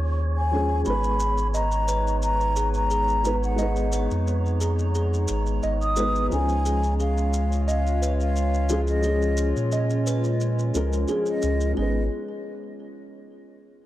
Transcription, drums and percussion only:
0.85 maracas
1.04 maracas
1.20 maracas
1.38 maracas
1.54 maracas
1.71 maracas
1.88 maracas
2.07 maracas
2.22 maracas
2.41 maracas
2.56 maracas
2.74 maracas
2.91 maracas
3.08 maracas
3.25 maracas
3.43 maracas
3.58 maracas
3.76 maracas
3.92 maracas
4.11 maracas
4.27 maracas
4.46 maracas
4.61 maracas
4.79 maracas
4.95 maracas
5.14 maracas
5.28 maracas
5.46 maracas
5.63 maracas
5.81 maracas
5.96 maracas
6.15 maracas
6.32 maracas
6.49 maracas
6.66 maracas
6.84 maracas
7.00 maracas
7.17 maracas
7.33 maracas
7.52 maracas
7.68 maracas
7.87 maracas
8.03 maracas
8.20 maracas
8.36 maracas
8.54 maracas
8.69 maracas
8.87 maracas
9.03 maracas
9.22 maracas
9.37 maracas
9.56 maracas
9.72 maracas
9.90 maracas
10.07 maracas
10.24 maracas
10.41 maracas
10.59 maracas
10.75 maracas
10.93 maracas
11.08 maracas
11.26 maracas
11.42 maracas
11.60 maracas

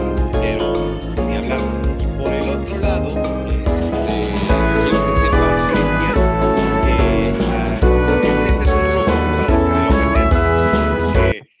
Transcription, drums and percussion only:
0.17 kick, closed hi-hat
0.33 kick, closed hi-hat
0.59 closed hi-hat
0.75 cross-stick, closed hi-hat
1.01 closed hi-hat
1.09 cross-stick
1.17 kick, closed hi-hat
1.43 closed hi-hat
1.58 cross-stick, closed hi-hat
1.83 kick, closed hi-hat
2.00 kick, closed hi-hat
2.25 closed hi-hat
2.34 cross-stick
2.41 cross-stick, closed hi-hat
2.67 closed hi-hat
2.75 cross-stick
2.83 kick, closed hi-hat
3.09 closed hi-hat
3.24 cross-stick, closed hi-hat
3.50 kick, closed hi-hat
3.66 kick, snare
3.79 snare
3.92 snare
4.01 snare
4.08 snare
4.21 snare
4.35 snare
4.42 snare
4.50 kick, crash
4.76 closed hi-hat
4.92 snare, closed hi-hat
5.17 kick, closed hi-hat
5.33 kick, closed hi-hat
5.59 closed hi-hat
5.67 snare
5.74 snare, closed hi-hat
6.00 closed hi-hat
6.08 snare
6.16 kick, closed hi-hat
6.41 closed hi-hat
6.57 snare, closed hi-hat
6.82 kick, closed hi-hat
6.99 kick, closed hi-hat
7.24 closed hi-hat
7.32 snare
7.40 snare, closed hi-hat
7.66 closed hi-hat
7.74 snare
7.82 kick, closed hi-hat
8.07 closed hi-hat
8.22 snare, closed hi-hat
8.48 kick, closed hi-hat
8.65 kick, closed hi-hat
8.91 closed hi-hat
8.99 snare
9.07 snare, closed hi-hat
9.33 closed hi-hat
9.40 snare
9.48 kick, closed hi-hat
9.74 closed hi-hat
9.89 kick, snare, closed hi-hat
10.15 kick, closed hi-hat
10.31 kick, closed hi-hat
10.58 closed hi-hat
10.66 snare
10.73 snare, closed hi-hat
10.99 closed hi-hat
11.07 snare
11.14 kick, closed hi-hat

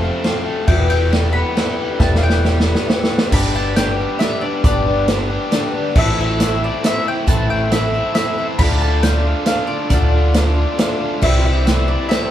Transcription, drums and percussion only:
0.24 snare, ride
0.68 kick, crash
0.90 ride
1.12 snare, ride
1.57 snare, ride
2.00 kick, snare
2.15 snare
2.30 snare
2.45 snare
2.60 snare
2.75 snare
2.90 snare
3.04 snare
3.18 snare
3.32 kick, crash
3.76 snare, closed hi-hat
4.20 snare, closed hi-hat
4.64 kick, closed hi-hat
5.08 snare, closed hi-hat
5.52 snare, closed hi-hat
5.96 kick, crash
6.40 snare, closed hi-hat
6.84 snare, closed hi-hat
7.27 kick, closed hi-hat
7.71 snare, closed hi-hat
8.15 snare, closed hi-hat
8.59 kick, crash
9.03 snare, closed hi-hat
9.46 snare, closed hi-hat
9.90 kick, closed hi-hat
10.34 snare, closed hi-hat
10.79 snare, closed hi-hat
11.22 kick, crash
11.67 snare, closed hi-hat
12.11 snare, closed hi-hat

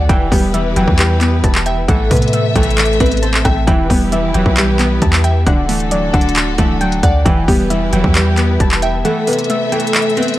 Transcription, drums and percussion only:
0.09 kick, closed hi-hat
0.32 kick, open hi-hat
0.54 closed hi-hat
0.76 closed hi-hat
0.88 kick
0.99 clap, closed hi-hat
1.21 clap, closed hi-hat
1.44 kick, closed hi-hat
1.55 clap
1.66 closed hi-hat
1.88 kick, closed hi-hat
2.11 kick, closed hi-hat, open hi-hat
2.16 closed hi-hat
2.22 closed hi-hat
2.28 closed hi-hat
2.33 closed hi-hat
2.56 kick, closed hi-hat
2.63 closed hi-hat
2.71 closed hi-hat
2.78 clap, closed hi-hat
2.85 closed hi-hat
2.93 closed hi-hat
3.00 kick, closed hi-hat
3.06 closed hi-hat
3.12 closed hi-hat
3.17 closed hi-hat
3.23 closed hi-hat
3.34 clap
3.45 kick, cross-stick, closed hi-hat
3.67 kick, closed hi-hat
3.90 kick, open hi-hat
4.12 closed hi-hat
4.34 closed hi-hat
4.46 kick
4.57 clap, closed hi-hat
4.79 clap, closed hi-hat
5.02 kick, closed hi-hat
5.13 clap
5.24 closed hi-hat
5.47 kick, closed hi-hat
5.69 closed hi-hat, open hi-hat
5.80 closed hi-hat
5.91 closed hi-hat
6.14 kick, closed hi-hat
6.21 closed hi-hat
6.29 closed hi-hat
6.36 clap, closed hi-hat
6.58 kick, closed hi-hat
6.81 closed hi-hat
6.92 closed hi-hat
7.03 kick, closed hi-hat
7.26 kick, closed hi-hat
7.48 kick, open hi-hat
7.70 closed hi-hat
7.93 closed hi-hat
8.04 kick
8.15 clap, closed hi-hat
8.37 clap, closed hi-hat
8.60 kick, closed hi-hat
8.71 clap
8.82 closed hi-hat
9.05 closed hi-hat
9.27 closed hi-hat, open hi-hat
9.33 closed hi-hat
9.39 closed hi-hat
9.44 closed hi-hat
9.50 closed hi-hat
9.72 closed hi-hat
9.80 closed hi-hat
9.87 closed hi-hat
9.94 clap, closed hi-hat
10.02 closed hi-hat
10.10 closed hi-hat
10.17 closed hi-hat
10.23 closed hi-hat
10.28 closed hi-hat
10.34 closed hi-hat

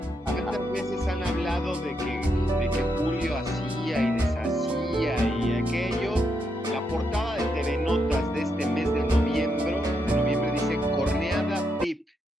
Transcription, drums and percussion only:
0.02 kick, closed hi-hat, shaker
0.27 kick, cross-stick, closed hi-hat, shaker
0.52 closed hi-hat, shaker
0.76 closed hi-hat, shaker
1.00 kick, closed hi-hat, shaker
1.25 kick, cross-stick, closed hi-hat, shaker
1.50 closed hi-hat, shaker
1.74 closed hi-hat, shaker
1.98 kick, cross-stick, closed hi-hat, shaker
2.23 kick, closed hi-hat, shaker
2.47 closed hi-hat, shaker
2.72 cross-stick, closed hi-hat, shaker
2.97 kick, closed hi-hat, shaker
3.21 kick, closed hi-hat, shaker
3.46 cross-stick, closed hi-hat, shaker
3.70 closed hi-hat, shaker
3.95 kick, closed hi-hat, shaker
4.19 kick, cross-stick, closed hi-hat, shaker
4.44 closed hi-hat, shaker
4.68 closed hi-hat, shaker
4.93 kick, closed hi-hat, shaker
5.17 kick, cross-stick, closed hi-hat, shaker
5.41 closed hi-hat, shaker
5.66 closed hi-hat, shaker
5.91 kick, cross-stick, closed hi-hat, shaker
6.15 kick, closed hi-hat, shaker
6.40 closed hi-hat, shaker
6.64 cross-stick, closed hi-hat, shaker
6.89 kick, closed hi-hat, shaker
7.13 kick, closed hi-hat, shaker
7.38 cross-stick, closed hi-hat, shaker
7.63 closed hi-hat, shaker
7.87 kick, closed hi-hat, shaker
8.11 kick, cross-stick, closed hi-hat, shaker
8.36 closed hi-hat, shaker
8.61 closed hi-hat, shaker
8.85 kick, closed hi-hat, shaker
9.09 kick, cross-stick, closed hi-hat, shaker
9.34 closed hi-hat, shaker
9.58 closed hi-hat, shaker
9.83 kick, cross-stick, closed hi-hat, shaker
10.08 kick, closed hi-hat, shaker
10.33 closed hi-hat, shaker
10.57 cross-stick, closed hi-hat, shaker
10.81 kick, closed hi-hat, shaker
11.06 kick, closed hi-hat, shaker
11.31 cross-stick, closed hi-hat, shaker
11.55 closed hi-hat, shaker
11.80 kick, closed hi-hat, shaker

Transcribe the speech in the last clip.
¿cuántas veces han hablado de que, de que Julio hacía y deshacía y aquello? La portada de TV Notas de este mes de noviembre, de noviembre dice Corneada VIP.